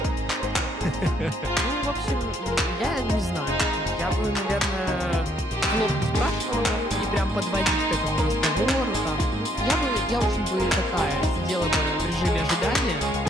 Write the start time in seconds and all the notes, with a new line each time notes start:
Already playing: G#4 C5 D#5 A#5
0.04 G#2 A#3 C4 D#4 G#4 A#4, kick, closed hi-hat
0.17 G#1, closed hi-hat
0.30 clap, closed hi-hat
0.43 G#1 G#2 A#3 C4 D#4 G#4 C5, closed hi-hat
0.55 kick, clap, closed hi-hat
0.81 G#1 G#2 A#3 C4 D#4 G#4, closed hi-hat
0.93 G#1, closed hi-hat
1.06 F4, kick, closed hi-hat
1.19 G#2 A#3 C4 D#4 G#4
1.32 closed hi-hat
1.44 G#1 F4, closed hi-hat
1.57 G#2 A#3 C4 D#4 G#4, kick, clap, closed hi-hat
1.70 closed hi-hat
1.82 G#1, closed hi-hat
1.95 G#1, closed hi-hat
2.08 G#3 C4 F4 G#4 F5 C6, kick, closed hi-hat
2.21 F1, closed hi-hat
2.34 closed hi-hat
2.46 F1 G#3 C4 F4 G#4 A#4, closed hi-hat
2.58 kick, clap, closed hi-hat
2.84 F1 G#3 C4 F4 G4 G#4, closed hi-hat
2.97 F1, closed hi-hat
3.10 D#4, kick, closed hi-hat
3.22 F2 G#3 C4 F4 G#4
3.35 closed hi-hat
3.47 F1 D#4, closed hi-hat
3.60 G#3 C4 F4 G#4, kick, clap, closed hi-hat
3.73 closed hi-hat
3.86 F1, closed hi-hat
3.98 F1, closed hi-hat
4.11 C#3 G#3 C#4 F4 G#4 C#5 C#6, kick, closed hi-hat
4.24 C#2, closed hi-hat
4.36 clap, closed hi-hat
4.49 C#2 C#3 G#3 C#4 F4 G#4, closed hi-hat
4.62 kick, clap, closed hi-hat
4.87 C#2 D#3 A#3 C4 D#4 G4, closed hi-hat
5.00 C#2, closed hi-hat
5.13 F4 A#4 D#5 G5 C6, kick, closed hi-hat
5.26 D#2 D#3 A#3 C4 D#4 G4, closed hi-hat
5.38 kick, closed hi-hat
5.51 A#1 G4, closed hi-hat
5.63 D#3 A#3 C4 D#4 G4, kick, clap, closed hi-hat
5.77 closed hi-hat, high tom
5.88 D#2, closed hi-hat, mid tom
6.02 D#2, closed hi-hat, mid tom
6.15 G#2 G#3 A#3 C4 D#4 G#4 A#4 D#5 G#5 C6, kick, closed hi-hat, crash, tambourine
6.27 G#1, closed hi-hat, tambourine
6.40 closed hi-hat, tambourine
6.53 G#1 G#2 A#3 C4 D#4 G#4 A#4, closed hi-hat, tambourine
6.65 kick, clap, closed hi-hat, tambourine
6.78 tambourine
6.91 G#1 G#2 G3 A#3 C4 D#4 G4 G#4, closed hi-hat, tambourine
7.03 G#1, closed hi-hat, tambourine
7.16 D#4, kick, closed hi-hat, tambourine
7.29 G#2 A#3 C4 D#4 G#4, tambourine
7.42 closed hi-hat, tambourine
7.54 G#1 D#4, closed hi-hat, tambourine
7.67 G#2 A#3 C4 D#4 G#4, kick, clap, closed hi-hat, tambourine
7.80 closed hi-hat, tambourine
7.93 G#1, closed hi-hat, tambourine
8.05 G#1, closed hi-hat, tambourine
8.18 G#2 A#3 C4 D#4 G#4 A#4, kick, closed hi-hat, tambourine
8.30 G#1, closed hi-hat, tambourine
8.43 clap, closed hi-hat, tambourine
8.56 G#1 G#2 A#3 C4 D#4 G#4 C5, closed hi-hat, tambourine
8.69 kick, clap, closed hi-hat, tambourine
8.82 tambourine
8.94 G#1 G#2 G#3 A#3 C4 D#4 G#4, closed hi-hat, tambourine
9.07 G#1, closed hi-hat, tambourine
9.20 F4, kick, closed hi-hat, tambourine
9.32 G#2 A#3 C4 D#4 G#4, tambourine
9.45 closed hi-hat, tambourine
9.57 G#1 F4, closed hi-hat, tambourine
9.70 G#2 A#3 C4 D#4 G#4, kick, clap, closed hi-hat, tambourine
9.82 closed hi-hat, tambourine
9.96 G#1, closed hi-hat, tambourine
10.09 G#1, closed hi-hat, tambourine
10.21 G#3 C4 F4 G#4 C5 F5 C6, kick, closed hi-hat, tambourine
10.33 F1, closed hi-hat, tambourine
10.46 closed hi-hat, tambourine
10.59 F1 G#3 A#3 C4 F4 G#4 A#4, closed hi-hat, tambourine
10.72 kick, clap, closed hi-hat, tambourine
10.85 tambourine
10.97 F1 G3 G#3 C4 F4 G4 G#4, closed hi-hat, tambourine
11.10 F1, closed hi-hat, tambourine
11.23 D#4, kick, closed hi-hat, tambourine
11.35 F2 G#3 C4 F4 G#4, tambourine
11.49 closed hi-hat, tambourine
11.61 F1 D#4, closed hi-hat, tambourine
11.74 G#3 C4 F4 G#4, kick, clap, closed hi-hat, tambourine
11.87 closed hi-hat, tambourine
12.00 F1, closed hi-hat, tambourine
12.12 F1, closed hi-hat, tambourine
12.25 C#3 G#3 C#4 F4 G#4 C#5 C#6, kick, closed hi-hat, tambourine
12.37 C#2, closed hi-hat, tambourine
12.50 clap, closed hi-hat, tambourine
12.63 C#2 C#3 G#3 A#3 C#4 F4 G#4 A#4, closed hi-hat, tambourine
12.76 kick, clap, closed hi-hat, tambourine
12.89 closed hi-hat, tambourine
13.01 C#2 C#3 G#3 C#4 F4 G#4, closed hi-hat, tambourine
13.14 C#2, closed hi-hat, tambourine